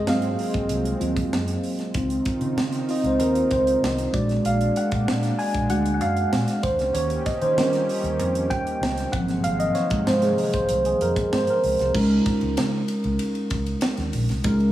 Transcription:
Already playing: analog synth pad F#3 G#3 C4, tine electric piano G#4 D#5
0.07 fingered electric bass G#2, tine electric piano F#3 A#3 C4 F4 F5, snare
0.22 closed hi-hat
0.39 open hi-hat
0.54 fingered electric bass G#1, kick, closed hi-hat
0.69 fingered electric bass C2, closed hi-hat
0.85 closed hi-hat
1.00 fingered electric bass D#2, tine electric piano F#3 A#3 C4 F4, closed hi-hat
1.17 kick, closed hi-hat
1.32 fingered electric bass F#2, snare
1.48 closed hi-hat
1.64 open hi-hat
1.79 snare, closed hi-hat
1.94 fingered electric bass C#2, analog synth pad D#3 C4 D#4 F4, tine electric piano C4 D#4 F4, kick, closed hi-hat
2.10 closed hi-hat
2.25 kick, closed hi-hat
2.41 fingered electric bass C#3, closed hi-hat
2.57 fingered electric bass C#3, snare
2.72 snare, closed hi-hat
2.88 tine electric piano C4 D#4 F4 D#5, open hi-hat
3.03 fingered electric bass C#2, tine electric piano C5, closed hi-hat
3.19 fingered electric bass D#2, tine electric piano A#4, closed hi-hat
3.35 closed hi-hat
3.51 fingered electric bass C#2, tine electric piano C5, kick, closed hi-hat
3.67 closed hi-hat
3.82 fingered electric bass C2, snare
3.98 closed hi-hat
4.12 fingered electric bass A#1, tine electric piano G#3 D4 F#4 D5, analog synth pad G#3 A#3 D4, kick, closed hi-hat
4.29 snare, closed hi-hat
4.45 fingered electric bass A#1, tine electric piano F5, closed hi-hat
4.61 closed hi-hat
4.76 tine electric piano F#5, closed hi-hat
4.91 fingered electric bass A#2, kick, closed hi-hat
5.07 fingered electric bass A#2, snare
5.23 snare, closed hi-hat
5.39 tine electric piano G#5, open hi-hat
5.54 fingered electric bass A#1, kick, closed hi-hat
5.69 fingered electric bass D2, tine electric piano G#3 D4 F#4 F#5, closed hi-hat
5.86 closed hi-hat
5.94 tine electric piano F#5
6.00 fingered electric bass F#2, tine electric piano F5, closed hi-hat
6.17 closed hi-hat
6.32 fingered electric bass A#2, snare
6.48 snare, closed hi-hat
6.63 fingered electric bass D#2, analog synth pad D#3 A#3 C#4 G4, tine electric piano C5, kick, closed hi-hat
6.78 fingered electric bass C#2, snare, closed hi-hat
6.94 fingered electric bass D#2, tine electric piano C#5, closed hi-hat
7.10 closed hi-hat
7.26 tine electric piano D#5, kick, snare, closed hi-hat
7.42 fingered electric bass D#3, tine electric piano C5, closed hi-hat
7.57 fingered electric bass D#3, tine electric piano G3 C#4 F4 A#4, snare
7.73 snare, closed hi-hat
7.89 open hi-hat
8.03 fingered electric bass D#2, closed hi-hat
8.19 fingered electric bass F2, closed hi-hat
8.35 closed hi-hat
8.50 fingered electric bass D#2, tine electric piano G5, kick, closed hi-hat
8.67 closed hi-hat
8.81 fingered electric bass C#2, snare
8.98 snare, closed hi-hat
9.12 fingered electric bass G#1, analog synth pad C3 D#3 G#3, tine electric piano F3 F#3 A#3 C4 F#5, kick, closed hi-hat
9.28 snare, closed hi-hat
9.44 fingered electric bass G#1, tine electric piano F5, closed hi-hat
9.60 tine electric piano D#5, closed hi-hat
9.75 tine electric piano C#5, snare, closed hi-hat
9.90 fingered electric bass G#2, kick, closed hi-hat
10.07 fingered electric bass G#2, tine electric piano C5, snare
10.22 tine electric piano G#4, snare, closed hi-hat
10.38 open hi-hat
10.53 fingered electric bass G#1, tine electric piano C5, kick, closed hi-hat
10.69 fingered electric bass C2, closed hi-hat
10.85 tine electric piano G#4, closed hi-hat
11.01 fingered electric bass F2, tine electric piano A#4, closed hi-hat
11.16 kick, closed hi-hat
11.32 fingered electric bass G#2, tine electric piano C5, snare
11.47 tine electric piano A#4, closed hi-hat
11.64 fingered electric bass C#2, open hi-hat
11.79 fingered electric bass C2, snare, closed hi-hat
11.93 fingered electric bass C#2, tine electric piano G#3 C#4 D#4 F4 A#4, kick, crash
12.26 kick, snare, ride
12.41 fingered electric bass C#2, ride
12.57 fingered electric bass C#3, snare, ride
12.88 ride
13.04 fingered electric bass C#2, ride
13.19 ride
13.35 ride
13.50 fingered electric bass C#2, kick, ride
13.66 ride
13.81 snare, ride
13.97 fingered electric bass D#2, snare, ride
14.13 fingered electric bass A#1, open hi-hat, ride
14.29 fingered electric bass C2, snare, ride
14.44 fingered electric bass C#2, tine electric piano G#3 C#4 D#4 F4 A#4, kick, hi-hat pedal, ride
14.60 ride

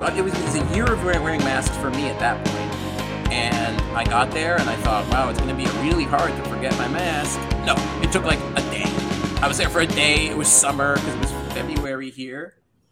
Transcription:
0.07 picked electric bass D#2, clean electric guitar D#4 F#4 A#4, ride
0.33 picked electric bass D#2, clean electric guitar D#3 D#4 F#4 G#4 A#4, snare
0.47 high tom
0.59 picked electric bass G#1, clean electric guitar C4 D#4 F#4 C5, mid tom
0.74 floor tom
0.86 clean electric guitar G#3 C4 D#4 A#4 C5, kick, hi-hat pedal, ride
1.12 picked electric bass G#1, clean electric guitar C4 D#4 F4 G#4 C5, kick, ride
1.38 picked electric bass G#1, clean electric guitar G#3 C4 D#4 G#4 C5, snare, ride
1.65 picked electric bass G#1, clean electric guitar C4 D#4 F#4 A#4 C5, kick, ride
1.92 picked electric bass G#1, clean electric guitar G#3 C4 D#4 G#4 C5, snare, ride
2.17 picked electric bass G#1, clean electric guitar C4 D#4 F#4 C5, ride
2.44 picked electric bass G#1, clean electric guitar G#3 C4 D#4 G#4 C5, snare, ride
2.71 picked electric bass F#1, clean electric guitar C4 D#4 F#4 C5, open hi-hat, ride
2.98 picked electric bass G#1, clean electric guitar G#3 C4 D#4 A#4 C5, hi-hat pedal, ride
3.25 picked electric bass G#1, clean electric guitar C4 D#4 F4 G#4 C5, kick, ride
3.52 picked electric bass G#1, clean electric guitar G#3 C4 D#4 G#4 C5, snare, ride
3.78 picked electric bass G#1, clean electric guitar C4 F#4 A#4 C5, kick, ride
3.82 clean electric guitar D#4
4.05 picked electric bass G#1, clean electric guitar G#3 C4 D#4 G#4 C5, kick, ride
4.31 picked electric bass G#1, clean electric guitar C4 D#4 F#4 C5, ride
4.35 clean electric guitar D#4
4.58 picked electric bass G#1, clean electric guitar G#3 C4 D#4 G#4 C5, snare, ride
4.84 picked electric bass C2, clean electric guitar C4 D#4 F#4 C5, kick, open hi-hat, ride
4.89 clean electric guitar D#4
5.11 picked electric bass C#2, clean electric guitar C#3 F3 G#3 C#4 F4 A#4 C#5, kick, hi-hat pedal, ride
5.39 picked electric bass C#2, clean electric guitar G#3 C#4 F4 G#4 C#5, kick, ride
5.64 picked electric bass C#2, clean electric guitar C#3 F3 G#3 C#4 F4 G#4 C5 C#5, snare, ride
5.90 picked electric bass C#2, clean electric guitar G#3 C#4 F4 F#4 A#4 C#5, kick, ride
6.17 picked electric bass C#2, clean electric guitar G#3 C#4 F4 G#4 C#5, snare, ride
6.42 picked electric bass C#2, clean electric guitar C#4 F4 F#4 C#5, ride
6.46 clean electric guitar G#3 D#4
6.69 picked electric bass C#2, clean electric guitar C#3 F3 G#3 C#4 F4 G#4 C#5, snare, ride
6.97 picked electric bass C2, clean electric guitar G#3 C#4 F4 C#5, open hi-hat, ride
7.23 picked electric bass C#2, clean electric guitar C#3 F3 G#3 C#4 F4 A#4 C#5, hi-hat pedal, ride
7.50 picked electric bass C#2, clean electric guitar G#3 C#4 F4 G#4 C#5, kick, ride
7.77 picked electric bass C#2, clean electric guitar C#3 F3 G#3 C#4 F4 G#4 C5 C#5, snare, ride
8.03 picked electric bass C#2, clean electric guitar G#3 C#4 F4 F#4 A#4 C#5, kick, ride
8.30 picked electric bass C#2, clean electric guitar G#3 C#4 F4 G#4 C#5, kick, snare
8.57 picked electric bass C#2, clean electric guitar G#3 C#4 D#4 F4 F#4 C#5, snare
8.83 picked electric bass C#2, clean electric guitar C#3 F3 G#3 C#4 F4 G#4 C#5, snare
8.98 snare
9.09 picked electric bass F#1, clean electric guitar G#3 C#4 F4 C#5, snare
9.24 snare
9.36 picked electric bass G#1, clean electric guitar G#3 D#4 F#4 C5, kick, crash
9.61 clean electric guitar D#4 F#4 G#4 C5, kick, closed hi-hat
9.65 clean electric guitar F4
9.78 picked electric bass G#1
9.88 picked electric bass G#1, clean electric guitar G#3 D#4 F#4 G#4 C5, snare, closed hi-hat
10.15 picked electric bass G#2, clean electric guitar D#4 F#4 A#4 C5, kick, closed hi-hat
10.42 clean electric guitar G#3 D#4 F#4 G#4 C5, snare, closed hi-hat
10.69 picked electric bass G#1, clean electric guitar D#4 F#4 C5, closed hi-hat
10.95 picked electric bass G#1, clean electric guitar G#3 D#4 F#4 A#4 C5, snare, closed hi-hat
11.21 picked electric bass C#2, clean electric guitar G#3 C#4 F4 G#4 B4, kick, open hi-hat
11.48 clean electric guitar C#3 F3 G#3 C#4 F4 B4, closed hi-hat
11.76 clean electric guitar G#3 C#4 F4 G#4 B4, kick, closed hi-hat

